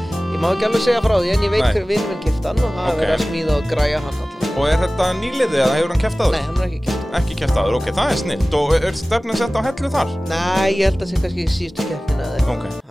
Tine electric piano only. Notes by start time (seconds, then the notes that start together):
Already playing: D3 F3 G3 C4 E4
0.10 D#3 F3 A3 C4 F4
1.94 D#3 F3 A3 C4 F4
2.55 F3 A3 A#3 D4 A4
4.40 F3 A3 A#3 D4 A4
4.71 F3 A3 C4 A4 E5
6.86 F3 A3 C4 E4 G4
7.47 F3 C4 D4 E4 G4
9.49 E4 C5
9.64 F4 D5
9.79 E4 C5
9.92 F3 A3 C4 D#4 G#4
10.02 A4
11.78 D#4 C5 A5
11.93 G4 D#5 G5
12.09 F4 D5 F5
12.23 D#4 C5
12.37 F3 A3 A#3 D4 G4
12.47 A4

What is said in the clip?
ég má ekki alveg segja frá því, en ég veit Nei. hver vinnu minn keift hann og það Ok. er verið að smíða og græja hann allan. Og er þetta nýliðið eða hefur hann keft aður? Nei, hann er ekki hann. Ekki keft aður, ok, það er snilt. Og er stefna sett á hellu þar? Nei, ég held að sé kannski í síðustu keppnina eða eitthvað. Ok.